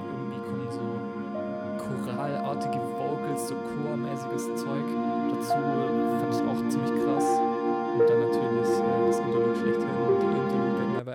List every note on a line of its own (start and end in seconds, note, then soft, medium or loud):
0.00 2.60 G#3 medium
0.00 10.99 A#3 medium
0.00 2.60 C#4 medium
0.00 10.99 F4 medium
1.35 2.40 D#5 soft
2.18 2.97 F5 soft
2.60 9.32 A#3 medium
3.01 7.59 D4 medium
5.50 6.56 F5 medium
7.17 7.97 G5 soft
7.58 10.99 G#3 medium
8.00 9.06 A#4 medium
8.09 10.99 C#4 medium
10.09 10.99 G4 medium